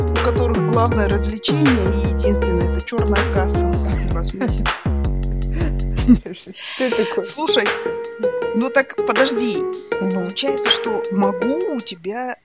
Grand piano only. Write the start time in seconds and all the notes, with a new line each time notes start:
Already playing: G#4
0.17 A#4
0.35 G#4
0.54 F#4
0.92 A#4
1.48 G#4
1.67 A#4
1.86 A#4
2.24 B4
2.42 A#4
2.98 G#4
3.17 A#4
3.36 G#4
3.55 F4
6.92 A#4
7.48 G#4
7.67 A#4
7.86 A#4
8.23 B4
8.42 A#4
8.98 G#4
9.17 A#4
9.36 G#4
9.54 F#4
9.92 A#4
10.48 G#4
10.67 A#4
10.86 A#4
11.23 B4
11.42 A#4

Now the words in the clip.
у которых главное развлечение и единственное это черная касса раз в месяц. Слушай, ну так подожди. Получается, что могу у тебя